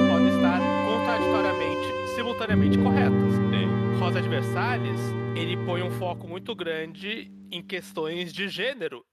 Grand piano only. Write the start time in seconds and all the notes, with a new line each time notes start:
Already playing: G2 D4 F#4 C5
1.19 D4 F#4 C5
2.50 G2
2.57 G3
2.64 D4
2.71 G4
2.78 A#4
2.85 G5